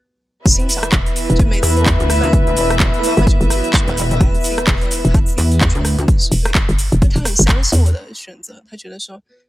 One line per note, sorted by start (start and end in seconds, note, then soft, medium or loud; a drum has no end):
0.46 0.91 E1 medium
0.46 6.04 E3 medium
0.46 6.04 B3 medium
0.46 6.08 E4 medium
0.46 6.04 B4 medium
0.46 6.04 E5 medium
0.46 kick loud
0.46 closed hi-hat medium
0.46 cabasa soft
0.59 closed hi-hat soft
0.59 cabasa soft
0.66 6.08 E5 medium
0.66 open hi-hat loud
0.66 cabasa medium
0.75 6.08 B4 medium
0.83 cross-stick medium
0.83 closed hi-hat medium
0.83 cabasa soft
0.92 1.28 E1 loud
0.92 kick loud
0.92 clap loud
0.92 closed hi-hat medium
0.92 cabasa soft
1.06 closed hi-hat soft
1.06 cabasa soft
1.16 open hi-hat loud
1.16 cabasa medium
1.30 1.61 E1 medium
1.30 closed hi-hat medium
1.30 cabasa soft
1.39 kick loud
1.39 closed hi-hat medium
1.39 cabasa soft
1.53 closed hi-hat soft
1.53 cabasa soft
1.63 1.85 E2 loud
1.63 open hi-hat loud
1.63 cabasa medium
1.77 closed hi-hat medium
1.77 cabasa soft
1.86 1.98 E2 loud
1.86 kick loud
1.86 clap loud
1.86 closed hi-hat medium
1.86 cabasa soft
2.00 2.21 D2 loud
2.00 closed hi-hat soft
2.00 cabasa soft
2.10 cross-stick medium
2.10 open hi-hat medium
2.10 cabasa medium
2.24 2.55 D2 loud
2.24 closed hi-hat medium
2.24 cabasa soft
2.33 kick loud
2.33 closed hi-hat medium
2.33 cabasa soft
2.47 closed hi-hat soft
2.47 cabasa soft
2.57 2.92 E1 loud
2.57 open hi-hat loud
2.57 cabasa medium
2.70 cross-stick medium
2.70 closed hi-hat medium
2.70 cabasa soft
2.80 kick loud
2.80 clap loud
2.80 closed hi-hat medium
2.80 cabasa soft
2.94 closed hi-hat soft
2.94 cabasa soft
3.03 open hi-hat medium
3.03 cabasa medium
3.17 3.39 G1 loud
3.17 closed hi-hat medium
3.17 cabasa soft
3.27 kick loud
3.27 closed hi-hat medium
3.27 cabasa soft
3.41 3.62 G1 loud
3.41 closed hi-hat soft
3.41 cabasa soft
3.50 cross-stick medium
3.50 open hi-hat loud
3.50 cabasa medium
3.64 closed hi-hat medium
3.64 cabasa soft
3.73 kick loud
3.73 clap loud
3.73 closed hi-hat medium
3.73 cabasa soft
3.88 4.19 E1 loud
3.88 closed hi-hat soft
3.88 cabasa soft
3.97 open hi-hat loud
3.97 cabasa medium
4.11 closed hi-hat medium
4.11 cabasa soft
4.21 4.66 E1 medium
4.21 kick loud
4.21 closed hi-hat medium
4.21 cabasa soft
4.34 closed hi-hat soft
4.34 cabasa soft
4.44 open hi-hat loud
4.44 cabasa medium
4.58 cross-stick medium
4.58 closed hi-hat medium
4.58 cabasa soft
4.67 5.03 E1 loud
4.67 kick loud
4.67 clap loud
4.67 closed hi-hat medium
4.67 cabasa soft
4.81 closed hi-hat soft
4.81 cabasa soft
4.91 open hi-hat loud
4.91 cabasa medium
5.05 5.36 E1 medium
5.05 closed hi-hat medium
5.05 cabasa soft
5.14 kick loud
5.14 closed hi-hat medium
5.14 cabasa soft
5.28 closed hi-hat soft
5.28 cabasa soft
5.38 5.60 E2 loud
5.38 open hi-hat loud
5.38 cabasa medium
5.52 closed hi-hat medium
5.52 cabasa soft
5.61 5.73 E2 loud
5.61 kick loud
5.61 clap loud
5.61 closed hi-hat medium
5.61 cabasa soft
5.75 5.96 D2 loud
5.75 closed hi-hat soft
5.75 cabasa soft
5.85 cross-stick medium
5.85 open hi-hat loud
5.85 cabasa medium
5.99 6.07 D2 loud
5.99 closed hi-hat medium
5.99 cabasa soft
6.08 kick loud
6.08 closed hi-hat medium
6.08 cabasa soft
6.22 closed hi-hat soft
6.22 cabasa soft
6.32 6.67 E1 medium
6.32 open hi-hat loud
6.32 cabasa medium
6.45 cross-stick medium
6.45 closed hi-hat medium
6.45 cabasa soft
6.55 kick loud
6.55 clap loud
6.55 closed hi-hat medium
6.55 cabasa soft
6.69 6.90 G1 loud
6.69 closed hi-hat soft
6.69 cabasa soft
6.79 open hi-hat loud
6.79 cabasa medium
6.92 7.14 E1 medium
6.92 closed hi-hat soft
6.92 cabasa soft
7.02 kick loud
7.02 closed hi-hat medium
7.02 cabasa soft
7.16 7.37 E1 medium
7.16 closed hi-hat soft
7.16 cabasa soft
7.25 cross-stick medium
7.25 open hi-hat loud
7.25 cabasa medium
7.39 7.71 G1 loud
7.39 closed hi-hat medium
7.39 cabasa soft
7.48 kick loud
7.48 clap loud
7.48 closed hi-hat medium
7.48 cabasa soft
7.63 closed hi-hat soft
7.63 cabasa soft
7.72 7.94 E2 medium
7.72 open hi-hat loud
7.72 cabasa medium
7.86 closed hi-hat medium
7.86 cabasa soft